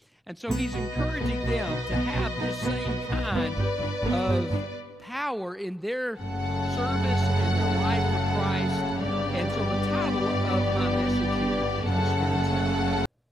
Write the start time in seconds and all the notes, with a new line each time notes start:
0.49 B1 B2 B3 B4 D#5, triangle
0.73 B1 B2 B3 F#4
0.96 B1 B2 B3 D#4
1.20 B1 B2 B3
1.43 B1 B2 B3 F#4
1.67 B1 B2 B3 D#4
1.91 B1 B2 B3
2.14 B1 B2 B3 F#4
2.38 B1 B2 B3 D#4
2.62 B1 B2 B3
2.85 B1 B2 B3 F#4
3.08 B1 B2 B3 D#4
3.32 G1 G2 B3 B4 D5
3.56 G1 G2 B3 G4
3.78 G1 G2 B3 D4
4.02 G1 G2 B3
4.27 G1 G2 B3 G4
4.50 G1 G2 B3 D4
6.19 F#1 F#2 C#3 A3 C#4 A4 F#5
9.03 G1 G2 B3 G4 D5
9.77 B3
11.88 F#1 F#2 C#3 A3 C#4 A4 F#5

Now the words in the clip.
And so he's encouraging them to have this same kind of power in their service and their life for Christ. And so the title of my message here is The Spirit's Help.